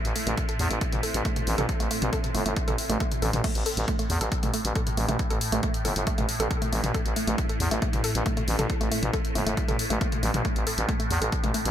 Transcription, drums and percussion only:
0.05 closed hi-hat medium
0.16 open hi-hat loud
0.27 closed hi-hat medium
0.38 kick loud
0.38 closed hi-hat medium
0.49 closed hi-hat medium
0.59 open hi-hat medium
0.71 closed hi-hat medium
0.81 kick loud
0.81 closed hi-hat medium
0.92 closed hi-hat medium
0.92 mid tom loud
1.03 open hi-hat loud
1.14 closed hi-hat medium
1.25 kick loud
1.25 closed hi-hat medium
1.36 closed hi-hat medium
1.36 mid tom medium
1.47 open hi-hat medium
1.58 closed hi-hat medium
1.58 mid tom medium
1.69 kick loud
1.69 closed hi-hat medium
1.80 closed hi-hat medium
1.91 open hi-hat loud
2.02 closed hi-hat medium
2.02 mid tom medium
2.13 kick loud
2.13 closed hi-hat medium
2.24 closed hi-hat medium
2.24 mid tom medium
2.35 open hi-hat medium
2.46 closed hi-hat medium
2.57 kick loud
2.57 closed hi-hat medium
2.68 closed hi-hat medium
2.68 mid tom medium
2.78 open hi-hat loud
2.90 closed hi-hat medium
3.00 kick loud
3.00 closed hi-hat medium
3.12 closed hi-hat medium
3.12 mid tom medium
3.22 open hi-hat medium
3.33 closed hi-hat medium
3.33 mid tom medium
3.44 kick loud
3.44 closed hi-hat medium
3.44 crash medium
3.55 closed hi-hat medium
3.66 open hi-hat loud
3.77 closed hi-hat medium
3.88 kick loud
3.88 closed hi-hat medium
3.99 closed hi-hat medium
4.10 open hi-hat medium
4.21 closed hi-hat medium
4.32 kick loud
4.32 closed hi-hat medium
4.43 closed hi-hat medium
4.43 mid tom medium
4.54 open hi-hat loud
4.65 closed hi-hat medium
4.75 kick loud
4.75 closed hi-hat medium
4.87 closed hi-hat medium
4.87 mid tom medium
4.97 open hi-hat medium
5.09 closed hi-hat medium
5.09 mid tom medium
5.19 kick loud
5.19 closed hi-hat medium
5.30 closed hi-hat medium
5.41 open hi-hat loud
5.52 closed hi-hat medium
5.63 kick loud
5.63 closed hi-hat medium
5.74 closed hi-hat medium
5.85 open hi-hat loud
5.96 closed hi-hat medium
6.07 kick loud
6.07 closed hi-hat medium
6.18 closed hi-hat medium
6.18 mid tom medium
6.29 open hi-hat loud
6.40 closed hi-hat medium
6.51 kick loud
6.51 closed hi-hat medium
6.62 closed hi-hat medium
6.62 mid tom medium
6.73 open hi-hat loud
6.84 closed hi-hat medium
6.84 mid tom medium
6.94 kick loud
6.94 closed hi-hat medium
7.06 closed hi-hat medium
7.16 open hi-hat loud
7.28 closed hi-hat medium
7.38 kick loud
7.38 closed hi-hat medium
7.49 closed hi-hat medium
7.60 open hi-hat loud
7.71 closed hi-hat medium
7.82 kick loud
7.82 closed hi-hat medium
7.93 closed hi-hat medium
7.93 mid tom medium
8.04 open hi-hat loud
8.15 closed hi-hat medium
8.26 kick loud
8.26 closed hi-hat medium
8.37 closed hi-hat medium
8.37 mid tom medium
8.48 open hi-hat medium
8.59 closed hi-hat medium
8.59 mid tom medium
8.70 kick loud
8.70 closed hi-hat medium
8.81 closed hi-hat medium
8.92 open hi-hat loud
9.03 closed hi-hat medium
9.03 mid tom medium
9.13 kick loud
9.13 closed hi-hat medium
9.25 closed hi-hat medium
9.35 open hi-hat medium
9.47 closed hi-hat medium
9.57 kick loud
9.57 closed hi-hat medium
9.68 closed hi-hat medium
9.68 mid tom loud
9.79 open hi-hat loud
9.90 closed hi-hat medium
10.01 kick loud
10.01 closed hi-hat medium
10.12 closed hi-hat medium
10.12 mid tom medium
10.23 open hi-hat medium
10.34 closed hi-hat medium
10.34 mid tom medium
10.45 kick loud
10.45 closed hi-hat medium
10.56 closed hi-hat medium
10.67 open hi-hat loud
10.78 closed hi-hat medium
10.89 kick loud
10.89 closed hi-hat medium
11.00 closed hi-hat medium
11.11 open hi-hat medium
11.22 closed hi-hat medium
11.32 kick loud
11.32 closed hi-hat medium
11.44 closed hi-hat medium
11.44 mid tom medium
11.54 open hi-hat loud
11.65 closed hi-hat medium

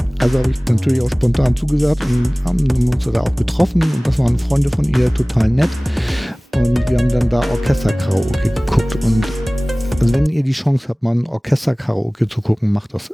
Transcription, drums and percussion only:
0.21 snare loud
0.21 clap medium
0.21 closed hi-hat medium
0.33 closed hi-hat medium
0.44 kick loud
0.44 closed hi-hat medium
0.56 closed hi-hat medium
0.67 closed hi-hat medium
0.78 closed hi-hat medium
0.89 closed hi-hat medium
0.95 closed hi-hat medium
1.01 closed hi-hat soft
1.06 closed hi-hat soft
1.12 kick loud
1.12 closed hi-hat medium
1.23 closed hi-hat medium
1.34 kick medium
1.34 closed hi-hat medium
1.46 kick medium
1.46 closed hi-hat medium
1.57 closed hi-hat medium
1.68 closed hi-hat medium
1.80 open hi-hat medium
2.02 snare loud
2.02 clap medium
2.02 closed hi-hat medium
2.13 closed hi-hat medium
2.25 closed hi-hat medium
2.36 closed hi-hat medium
2.47 closed hi-hat medium
2.59 closed hi-hat medium
2.70 kick medium
2.70 closed hi-hat medium
2.75 closed hi-hat medium
2.81 closed hi-hat soft
2.87 closed hi-hat soft
2.92 kick loud
2.92 closed hi-hat medium
3.04 closed hi-hat medium
3.15 kick medium
3.15 closed hi-hat medium
3.26 kick medium
3.26 closed hi-hat medium
3.37 closed hi-hat medium
3.49 closed hi-hat medium
3.60 kick medium
3.60 closed hi-hat medium
3.82 snare loud
3.82 clap medium
3.82 closed hi-hat medium
3.94 closed hi-hat medium
4.05 kick loud
4.05 closed hi-hat medium
4.16 closed hi-hat medium
4.28 closed hi-hat medium
4.39 closed hi-hat medium
4.50 closed hi-hat medium
4.56 closed hi-hat medium
4.62 closed hi-hat soft
4.67 closed hi-hat soft
4.73 kick loud
4.73 closed hi-hat medium
4.84 closed hi-hat medium
4.95 kick medium
4.95 snare medium
4.95 clap medium
4.95 closed hi-hat medium
5.07 kick medium
5.07 closed hi-hat medium
5.18 closed hi-hat medium
5.29 closed hi-hat medium
5.40 kick medium
5.40 closed hi-hat medium
5.62 snare loud
5.62 clap medium
5.62 closed hi-hat medium
5.74 closed hi-hat medium
5.86 closed hi-hat medium
5.97 kick loud
5.97 closed hi-hat medium
6.08 kick loud
6.08 snare medium
6.53 kick loud
6.53 closed hi-hat medium
6.65 closed hi-hat medium
6.76 kick loud
6.76 closed hi-hat medium
6.87 kick medium
6.87 closed hi-hat medium
6.98 closed hi-hat medium
7.10 closed hi-hat medium
7.21 kick medium
7.21 closed hi-hat medium
7.43 snare loud
7.43 clap loud
7.43 closed hi-hat medium
7.55 closed hi-hat medium
7.66 kick loud
7.66 closed hi-hat medium
7.77 closed hi-hat medium
7.89 closed hi-hat medium
8.00 closed hi-hat medium
8.11 closed hi-hat medium
8.17 closed hi-hat medium
8.22 closed hi-hat medium
8.28 closed hi-hat soft
8.34 kick loud
8.34 closed hi-hat medium
8.45 closed hi-hat medium
8.56 kick loud
8.56 closed hi-hat medium
8.68 kick medium
8.68 closed hi-hat medium
8.79 closed hi-hat medium
8.90 closed hi-hat medium
9.01 open hi-hat medium
9.23 snare loud
9.23 clap medium
9.23 closed hi-hat medium
9.35 closed hi-hat medium
9.47 closed hi-hat medium
9.58 closed hi-hat medium
9.69 closed hi-hat medium
9.81 closed hi-hat medium
9.92 kick medium
9.92 closed hi-hat medium
9.97 closed hi-hat medium
10.03 closed hi-hat medium
10.09 closed hi-hat soft
10.14 kick loud
10.14 closed hi-hat medium

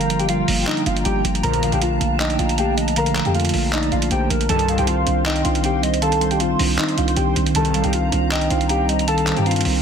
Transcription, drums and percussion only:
0.01 closed hi-hat medium
0.10 closed hi-hat medium
0.20 closed hi-hat medium
0.29 closed hi-hat medium
0.48 open hi-hat medium
0.67 clap loud
0.67 closed hi-hat medium
0.77 closed hi-hat medium
0.86 closed hi-hat medium
0.97 closed hi-hat medium
1.05 closed hi-hat medium
1.25 closed hi-hat medium
1.35 closed hi-hat medium
1.43 closed hi-hat medium
1.53 closed hi-hat medium
1.63 closed hi-hat medium
1.72 closed hi-hat medium
1.82 closed hi-hat medium
2.01 closed hi-hat medium
2.20 clap loud
2.20 closed hi-hat medium
2.30 closed hi-hat medium
2.39 closed hi-hat medium
2.49 closed hi-hat medium
2.58 closed hi-hat medium
2.78 closed hi-hat medium
2.88 closed hi-hat medium
2.96 closed hi-hat loud
3.06 closed hi-hat medium
3.15 clap medium
3.15 closed hi-hat medium
3.25 closed hi-hat medium
3.35 closed hi-hat soft
3.40 closed hi-hat medium
3.45 closed hi-hat medium
3.49 closed hi-hat medium
3.54 open hi-hat medium
3.73 clap loud
3.73 closed hi-hat medium
3.83 closed hi-hat medium
3.92 closed hi-hat medium
4.02 closed hi-hat medium
4.11 closed hi-hat medium
4.30 closed hi-hat medium
4.41 closed hi-hat medium
4.49 closed hi-hat medium
4.59 closed hi-hat medium
4.68 closed hi-hat medium
4.78 closed hi-hat medium
4.87 closed hi-hat medium
5.07 closed hi-hat medium
5.26 clap loud
5.26 closed hi-hat medium
5.36 closed hi-hat medium
5.45 closed hi-hat medium
5.55 closed hi-hat medium
5.64 closed hi-hat medium
5.83 closed hi-hat medium
5.94 closed hi-hat medium
6.02 closed hi-hat loud
6.12 closed hi-hat medium
6.21 closed hi-hat medium
6.31 closed hi-hat medium
6.40 closed hi-hat medium
6.59 open hi-hat medium
6.79 clap loud
6.79 closed hi-hat medium
6.88 closed hi-hat medium
6.98 closed hi-hat medium
7.08 closed hi-hat medium
7.17 closed hi-hat medium
7.36 closed hi-hat medium
7.46 closed hi-hat medium
7.55 closed hi-hat medium
7.65 closed hi-hat medium
7.74 closed hi-hat medium
7.84 closed hi-hat medium
7.93 closed hi-hat medium
8.12 closed hi-hat medium
8.31 clap loud
8.31 closed hi-hat medium
8.41 closed hi-hat medium
8.50 closed hi-hat medium
8.61 closed hi-hat medium
8.69 closed hi-hat medium
8.89 closed hi-hat medium
8.99 closed hi-hat medium
9.08 closed hi-hat loud
9.18 closed hi-hat medium
9.27 clap loud
9.27 closed hi-hat medium
9.37 closed hi-hat medium
9.46 closed hi-hat soft
9.51 closed hi-hat medium
9.56 closed hi-hat medium
9.61 closed hi-hat medium
9.65 open hi-hat medium

